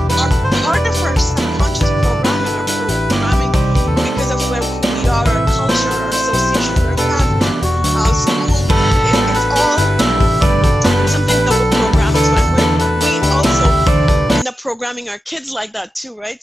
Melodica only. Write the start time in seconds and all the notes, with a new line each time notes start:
0.11 B4
0.44 C5
0.76 D5
1.82 D5
2.24 B4
2.68 B4
3.11 G4
3.54 G4
3.87 A4
4.20 G4
5.26 E5
5.69 C5
6.12 C5
6.55 B4
6.98 A4
7.41 G4
7.63 F#4
8.70 A4
9.35 B4
9.99 E5
10.41 D5
10.84 B4
11.28 B4
11.50 A4
12.15 A4
12.81 B4
13.45 E5
13.87 D5
14.30 B4